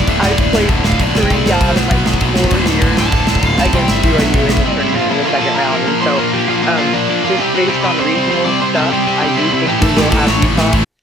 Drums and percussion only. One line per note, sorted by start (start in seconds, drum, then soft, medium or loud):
0.07 kick loud
0.07 crash medium
0.23 snare loud
0.38 kick loud
0.38 crash medium
0.53 snare loud
0.69 kick loud
0.69 crash medium
0.84 snare loud
0.92 kick medium
1.00 kick loud
1.00 crash medium
1.15 snare loud
1.23 kick medium
1.30 kick medium
1.30 crash medium
1.46 snare loud
1.61 kick loud
1.61 crash medium
1.76 snare loud
1.91 kick loud
1.91 crash medium
2.06 snare loud
2.13 kick medium
2.20 kick medium
2.20 crash medium
2.36 snare loud
2.44 kick medium
2.51 kick loud
2.51 crash medium
2.66 snare loud
2.81 kick loud
2.81 crash medium
2.97 snare loud
3.12 kick loud
3.12 crash medium
3.27 snare loud
3.35 kick medium
3.43 kick loud
3.43 crash medium
3.58 snare loud
3.65 kick medium
3.73 kick loud
3.73 crash medium
3.88 snare loud
4.03 kick loud
4.03 crash medium
4.18 snare loud
4.34 kick loud
4.34 crash medium
4.49 snare loud
4.57 kick medium
9.82 kick loud
9.82 crash medium
9.97 snare loud
10.12 kick loud
10.12 crash medium
10.27 snare loud
10.42 kick loud
10.42 crash medium
10.58 snare loud
10.73 kick loud
10.73 crash medium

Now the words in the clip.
I've played three out of my four years against BYU in the tournament in the Yep. second round. And so, um, just based on regional stuff, I do think we will have Utah.